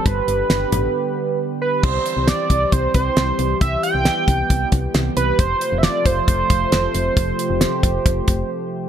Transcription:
Already playing: analog synth pad G3
0.06 fm bass G1, analog synth pad D3 B3 G4, analog synth lead B4, kick, closed hi-hat
0.28 fm bass G1, closed hi-hat
0.50 fm bass G1, snare, closed hi-hat
0.72 fm bass A1, closed hi-hat, mid tom
1.61 analog synth lead B4
1.83 fm bass C2, analog synth pad E3 G3 C4 G4, analog synth lead C5, kick, crash
2.06 closed hi-hat
2.17 fm bass C2
2.28 analog synth lead D5, snare, closed hi-hat
2.50 fm bass C2, kick, closed hi-hat
2.72 fm bass C2, analog synth lead C5, kick, closed hi-hat
2.94 fm bass C2, analog synth lead C5, kick, closed hi-hat
3.17 fm bass C2, snare, closed hi-hat
3.39 fm bass C2, closed hi-hat
3.61 fm bass C2, analog synth pad B3, analog synth lead E5, kick, closed hi-hat
3.83 analog synth lead G5, closed hi-hat
3.94 fm bass C2
4.05 snare, closed hi-hat
4.28 fm bass C2, kick, closed hi-hat
4.50 fm bass C2, kick, closed hi-hat
4.72 fm bass C2, kick, closed hi-hat
4.94 fm bass C2, snare, closed hi-hat
5.17 fm bass C2, analog synth lead B4, closed hi-hat
5.39 fm bass F1, analog synth pad C3 F3 A3 F4, analog synth lead C5, kick, closed hi-hat
5.61 closed hi-hat
5.72 fm bass F1
5.78 analog synth lead E5
5.83 analog synth lead D5, snare, closed hi-hat
6.06 fm bass F1, analog synth lead C5, kick, closed hi-hat
6.28 fm bass F1, kick, closed hi-hat
6.50 fm bass F1, kick, closed hi-hat
6.72 fm bass F1, snare, closed hi-hat
6.95 fm bass F1, closed hi-hat
7.17 fm bass F1, analog synth pad G4, kick, closed hi-hat
7.39 closed hi-hat
7.50 fm bass F1
7.61 snare, closed hi-hat
7.83 fm bass F1, kick, closed hi-hat
8.06 fm bass F1, kick, closed hi-hat
8.28 fm bass F1, kick, closed hi-hat

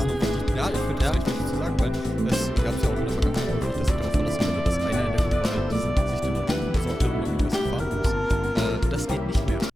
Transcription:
Already playing: fingered electric bass E1, string section D3 G#3 C4 E4, grand piano C4 D4 G#4 B4, alto saxophone G#4
0.08 clean electric guitar B3, closed hi-hat
0.21 fingered electric bass G#1, grand piano C4 D4 G#4 B4, clean electric guitar E4, snare, clap
0.35 closed hi-hat
0.48 fingered electric bass G#1, muted clean electric guitar stroke, kick, closed hi-hat
0.61 clean electric guitar D4, snare, closed hi-hat
0.73 fingered electric bass G#1, clean electric guitar B3, grand piano C4 D4 G#4 C5, closed hi-hat
0.87 closed hi-hat
1.00 fingered electric bass E1, muted clean electric guitar stroke, kick, snare, closed hi-hat
1.13 clean electric guitar E4, kick, closed hi-hat
1.25 grand piano C4 D4 G#4 B4, snare, clap
1.40 fingered electric bass F#1, closed hi-hat
1.52 fingered electric bass G1, clean electric guitar D4, closed hi-hat
1.66 fingered electric bass G#1, clean electric guitar B3, closed hi-hat
1.78 fingered electric bass A1, string section E3 A3 G4, grand piano C4 E4 G4 B4, kick, closed hi-hat
1.92 muted clean electric guitar stroke, snare
2.05 fingered electric bass A1, clean electric guitar B3, closed hi-hat
2.18 clean electric guitar A3, closed hi-hat
2.30 fingered electric bass B1, grand piano C4 E4 G4 A4, clean electric guitar D4, alto saxophone C5, snare, clap
2.57 fingered electric bass C2, alto saxophone B4, muted clean electric guitar stroke, kick, clap, closed hi-hat
2.70 clean electric guitar C4, snare, closed hi-hat
2.78 alto saxophone B4
2.82 fingered electric bass G1, grand piano B3 E4 G4 B4, alto saxophone A4, kick, closed hi-hat
2.89 grand piano C4
2.96 clean electric guitar E4, closed hi-hat
3.08 fingered electric bass B1, muted clean electric guitar stroke, snare, closed hi-hat
3.22 clean electric guitar D4, kick, closed hi-hat
3.35 grand piano C4 E4 G4 D5, snare, clap
3.48 fingered electric bass A1, clean electric guitar C4, closed hi-hat
3.61 fingered electric bass C2, alto saxophone C5, muted clean electric guitar stroke, closed hi-hat
3.74 fingered electric bass C#2, clean electric guitar D4, closed hi-hat
3.87 fingered electric bass D2, string section D3 F3 A3 C4, grand piano C4 E4 F4 A4, alto saxophone D5, kick, closed hi-hat
4.01 muted clean electric guitar stroke, snare, closed hi-hat
4.14 fingered electric bass D2, clean electric guitar D4, kick, closed hi-hat
4.27 clean electric guitar E4, closed hi-hat
4.39 fingered electric bass F2, grand piano C4 E4 F4 A4, clean electric guitar D4, snare, clap
4.54 closed hi-hat
4.66 fingered electric bass F2, muted clean electric guitar stroke, kick, closed hi-hat
4.79 clean electric guitar C4, snare, closed hi-hat
4.91 fingered electric bass G1, string section D3 B3, grand piano B3 E4 F4 G4, clean electric guitar B3, horn section A4 B4 D5, closed hi-hat
4.99 grand piano A4
5.18 fingered electric bass F1, muted clean electric guitar stroke, kick, snare, closed hi-hat
5.31 clean electric guitar B3, horn section A4 B4 D5, kick, closed hi-hat
5.44 grand piano B3 E4 F4 A4, alto saxophone C5, muted clean electric guitar stroke, snare, clap
5.57 fingered electric bass G1
5.70 fingered electric bass A#1, clean electric guitar A3, alto saxophone D5, open hi-hat
5.83 fingered electric bass B1, clean electric guitar B3, closed hi-hat
5.96 fingered electric bass C2, string section C3 D4 E4, grand piano B3 D4 E4 G4, kick, closed hi-hat
6.10 muted clean electric guitar stroke, closed hi-hat
6.22 fingered electric bass C2, clean electric guitar C4, closed hi-hat
6.35 clean electric guitar B3, closed hi-hat
6.47 fingered electric bass D2, grand piano B3 D4 E4 G4, clean electric guitar D4, alto saxophone B4, snare, clap
6.62 closed hi-hat
6.74 fingered electric bass E2, alto saxophone A4, muted clean electric guitar stroke, kick, clap, closed hi-hat
6.87 clean electric guitar C4, snare, closed hi-hat
6.99 fingered electric bass B1, grand piano B3 D4 D#4 F#4, kick, closed hi-hat
7.07 grand piano E4
7.14 clean electric guitar E4
7.25 fingered electric bass D2, closed hi-hat
7.39 clean electric guitar D4, kick, closed hi-hat
7.52 grand piano B3 D4 E4 G4, alto saxophone G4, snare, clap
7.65 fingered electric bass C2, clean electric guitar C4, closed hi-hat
7.78 fingered electric bass F1, alto saxophone A#4, muted clean electric guitar stroke, closed hi-hat
7.91 fingered electric bass F#1, clean electric guitar D4, closed hi-hat
8.04 fingered electric bass G1, string section G3 A#3 F4, grand piano A#3 C4 F4 A5, kick, closed hi-hat
8.18 muted clean electric guitar stroke
8.30 fingered electric bass G1, clean electric guitar D4, kick, closed hi-hat
8.43 clean electric guitar B3, closed hi-hat
8.56 fingered electric bass A#1, grand piano A#3 C4 F4 A4, clean electric guitar E4, snare, clap
8.64 grand piano A#4
8.70 closed hi-hat
8.82 fingered electric bass A#1, muted clean electric guitar stroke, kick, closed hi-hat
8.95 clean electric guitar D4, snare, closed hi-hat
9.08 fingered electric bass C2, string section C3 C#4 E4, grand piano A#3 C#4 E4 G4, clean electric guitar C4, closed hi-hat
9.34 fingered electric bass G#1, muted clean electric guitar stroke, kick, snare, closed hi-hat
9.48 clean electric guitar E4, kick, closed hi-hat
9.60 grand piano A#3 C#4 E4 A#4, muted clean electric guitar stroke, snare, clap

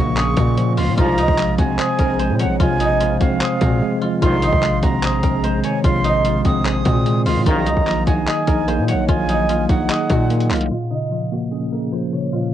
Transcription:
Already playing: 808-style bass A#1, tine electric piano A#2 C#3 F3 A#3 C#4, guzheng D#4 F#4 G#4 A#4 C#5, flute C#6
0.17 tine electric piano C#4, guzheng G#4, clap, closed hi-hat
0.37 808-style bass A#2, tine electric piano A#3, guzheng F#4, kick, closed hi-hat
0.57 tine electric piano F3, closed hi-hat
0.77 808-style bass C#2, tine electric piano C#3, guzheng F4, flute C6, open hi-hat
0.88 808-style bass A#2
0.97 808-style bass A#1, brass ensemble C2 G#2 F3, tine electric piano C3, guzheng F4, flute A#5, kick, closed hi-hat
1.18 808-style bass C#2, tine electric piano F3, guzheng D#4, closed hi-hat
1.28 808-style bass A#1, kick
1.38 tine electric piano G#3, guzheng F4, clap, closed hi-hat
1.58 808-style bass A#1, tine electric piano C4, guzheng F#4, flute G#5, kick, closed hi-hat
1.79 guzheng G#4, tine electric piano C5, clap, closed hi-hat
1.99 808-style bass A#1, tine electric piano C4, guzheng A#4, kick, closed hi-hat
2.19 tine electric piano G#3, guzheng C5, closed hi-hat
2.30 808-style bass A#2
2.39 tine electric piano F3, guzheng C#5, flute F#5, closed hi-hat
2.45 808-style bass A#1
2.60 808-style bass A#1, tine electric piano C3, guzheng F4, flute G#5, kick, closed hi-hat
2.80 tine electric piano F3, guzheng D#4, closed hi-hat
3.00 tine electric piano G#3, guzheng F4, closed hi-hat
3.21 808-style bass A#1, tine electric piano C4, guzheng F#4, flute F5, kick, closed hi-hat
3.41 guzheng G#4, tine electric piano C5, clap, closed hi-hat
3.61 808-style bass A#2, tine electric piano C4, guzheng F#4, kick, closed hi-hat
3.82 tine electric piano G#3
4.02 tine electric piano F3, guzheng F4
4.22 808-style bass A#1, brass ensemble C2 G#2 D#3, tine electric piano C3, guzheng F4, flute C6, kick, closed hi-hat
4.42 tine electric piano D#3, guzheng D#4, closed hi-hat
4.53 808-style bass A#1, kick
4.63 tine electric piano G#3, guzheng F4, clap, closed hi-hat
4.83 808-style bass A#1, tine electric piano C4, guzheng F#4, flute A#5, kick, closed hi-hat
5.02 guzheng G#4, tine electric piano C5, clap, closed hi-hat
5.23 808-style bass A#1, tine electric piano C4, guzheng A#4, kick, closed hi-hat
5.44 tine electric piano G#3, guzheng C5, closed hi-hat
5.64 tine electric piano D#3, guzheng C#5, flute G#5, closed hi-hat
5.84 808-style bass A#1, tine electric piano C3, guzheng F4, flute C6, kick, closed hi-hat
6.04 tine electric piano D#3, guzheng D#4, closed hi-hat
6.24 tine electric piano G#3, guzheng F4, closed hi-hat
6.45 808-style bass A#1, tine electric piano C4, guzheng F#4, flute D#6, kick, closed hi-hat
6.65 guzheng G#4, tine electric piano C5, clap, closed hi-hat
6.85 808-style bass A#2, tine electric piano C4, guzheng F#4, kick, closed hi-hat
7.06 tine electric piano G#3, closed hi-hat
7.26 808-style bass C#2, tine electric piano D#3, guzheng F4, flute C6, open hi-hat
7.36 808-style bass A#2
7.46 808-style bass A#1, brass ensemble A#1 F#2 D#3, tine electric piano D#3, guzheng F4, flute A#5, kick, closed hi-hat
7.66 808-style bass C#2, tine electric piano F#3, guzheng D#4, closed hi-hat
7.77 808-style bass A#1, kick
7.87 tine electric piano A#3, guzheng F4, clap, closed hi-hat
8.07 808-style bass A#1, tine electric piano D#4, guzheng F#4, flute G#5, kick, closed hi-hat
8.27 guzheng G#4, tine electric piano D#5, clap, closed hi-hat
8.47 808-style bass A#1, tine electric piano D#4, guzheng A#4, kick, closed hi-hat
8.68 tine electric piano A#3, guzheng C5, closed hi-hat
8.78 808-style bass A#2
8.88 tine electric piano F#3, guzheng C#5, flute F#5, closed hi-hat
8.93 808-style bass A#1
9.08 808-style bass A#1, tine electric piano D#3, guzheng F4, flute G#5, kick, closed hi-hat
9.29 tine electric piano F#3, guzheng D#4, closed hi-hat
9.49 tine electric piano A#3, guzheng F4, closed hi-hat
9.69 808-style bass A#1, tine electric piano D#4, guzheng F#4, flute F#5, kick, closed hi-hat
9.90 guzheng G#4, tine electric piano D#5, clap, closed hi-hat
10.10 808-style bass A#2, tine electric piano D#4, guzheng F#4, kick, closed hi-hat
10.30 tine electric piano A#3, closed hi-hat
10.40 closed hi-hat
10.50 808-style bass C2, tine electric piano F#3, guzheng F4, clap, closed hi-hat, open hi-hat
10.56 closed hi-hat
10.61 closed hi-hat
10.66 closed hi-hat
10.70 tine electric piano A#2, guzheng F4
10.90 tine electric piano C#3, guzheng D#4
11.11 tine electric piano F3, guzheng F4
11.32 tine electric piano A#3, guzheng F#4
11.51 tine electric piano C#4, guzheng G#4
11.72 tine electric piano A#3, guzheng A#4
11.92 tine electric piano F3, guzheng C5
12.13 tine electric piano C#3, guzheng C#5
12.32 tine electric piano A#2, guzheng F4

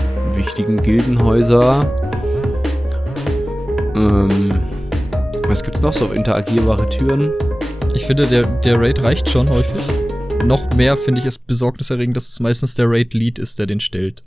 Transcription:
Already playing: 808-style bass C2, nylon-string guitar A#4, downlifter
0.16 nylon-string guitar C5
0.37 nylon-string guitar A#4
0.47 cross-stick
0.58 nylon-string guitar G#4
0.78 808-style bass G#1, kick
0.89 nylon-string guitar C5
0.99 nylon-string guitar A#4, finger snap, snare
1.20 808-style bass G#1, nylon-string guitar G#4, kick
1.41 nylon-string guitar D#5
1.61 finger snap, snare
1.71 snare
1.82 808-style bass C#2, nylon-string guitar C#5, kick
2.02 808-style bass G#2, nylon-string guitar F#4
2.13 808-style bass C#2, kick, cross-stick
2.23 nylon-string guitar G#4
2.33 808-style bass C#3
2.44 808-style bass C#2, kick
2.54 nylon-string guitar C5
2.65 finger snap, snare
2.85 nylon-string guitar C#5
3.06 808-style bass C#3
3.16 snare
3.27 808-style bass F#1, nylon-string guitar G#4, finger snap, kick, snare
3.47 nylon-string guitar A#4
3.68 808-style bass C#2, nylon-string guitar G#4
3.78 808-style bass F#1, kick, cross-stick
3.89 nylon-string guitar F#4
3.99 808-style bass C#2
4.09 808-style bass F#1, kick
4.20 nylon-string guitar A#4
4.30 nylon-string guitar G#4, finger snap, snare
4.51 808-style bass F#1, nylon-string guitar F#4, kick
4.71 nylon-string guitar F#4
4.92 808-style bass F#1, finger snap, kick, snare
5.12 808-style bass D#1, nylon-string guitar D#5, kick, closed hi-hat
5.33 nylon-string guitar G#4, closed hi-hat
5.44 808-style bass D#1, kick, cross-stick
5.54 nylon-string guitar A#4
5.75 808-style bass D#1, kick, closed hi-hat
5.85 nylon-string guitar C#5
5.96 finger snap, snare, closed hi-hat
6.16 nylon-string guitar D#5, closed hi-hat
6.37 closed hi-hat
6.47 snare
6.57 808-style bass C2, nylon-string guitar A#4, finger snap, kick, snare, closed hi-hat
6.78 nylon-string guitar C5, closed hi-hat
6.99 nylon-string guitar A#4, closed hi-hat
7.09 cross-stick
7.20 nylon-string guitar G#4
7.40 808-style bass G#1, kick, closed hi-hat
7.51 nylon-string guitar C5
7.61 nylon-string guitar A#4, finger snap, snare, closed hi-hat
7.82 808-style bass G#1, nylon-string guitar G#4, kick, closed hi-hat
8.02 nylon-string guitar D#5, closed hi-hat
8.23 finger snap, snare, open hi-hat
8.33 snare
8.44 808-style bass C#2, nylon-string guitar C#5, kick, closed hi-hat
8.64 808-style bass G#2, nylon-string guitar F#4, closed hi-hat
8.75 808-style bass C#2, kick, cross-stick
8.85 nylon-string guitar G#4
8.96 808-style bass C#3
9.06 808-style bass C#2, kick, closed hi-hat
9.16 nylon-string guitar C5
9.27 finger snap, snare, closed hi-hat
9.47 nylon-string guitar C#5, closed hi-hat
9.68 808-style bass C#3, closed hi-hat
9.78 snare
9.89 808-style bass F#1, nylon-string guitar G#4, finger snap, kick, snare, closed hi-hat
10.09 nylon-string guitar A#4, closed hi-hat
10.30 808-style bass C#2, nylon-string guitar G#4, closed hi-hat
10.40 808-style bass F#1, kick, cross-stick
10.51 nylon-string guitar F#4
10.61 808-style bass C#2
10.71 808-style bass F#1, kick, open hi-hat
10.82 nylon-string guitar A#4
10.92 nylon-string guitar G#4
11.12 nylon-string guitar F#4

